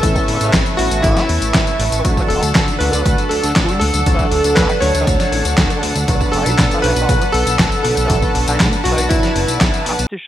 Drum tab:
HH |x-oxxxoxxxoxxxox|x-oxxxoxxxoxxxox|x-oxxxoxxxoxxxox|x-oxxxoxxxoxxxox|
TB |xx-xxx-xxx-xxx-x|xx-xxx-xxx-xxx-x|xx-xxx-xxx-xxx-x|xx-xxx-xxx-xxx-x|
CP |----x-------x---|----x-------x---|----x-------x---|----x-------x---|
SD |----o----o--o---|----o-------o---|----o----o--o---|----o-------o---|
BD |oo--o---o---o---|oo--o---o---o---|oo--o---o---o---|oo--o---o---o---|

HH |x-oxxxoxxxoxxxox|
TB |xx-xxx-xxx-xxx-x|
CP |----x-------x---|
SD |----o----o--o---|
BD |oo--o---o---o---|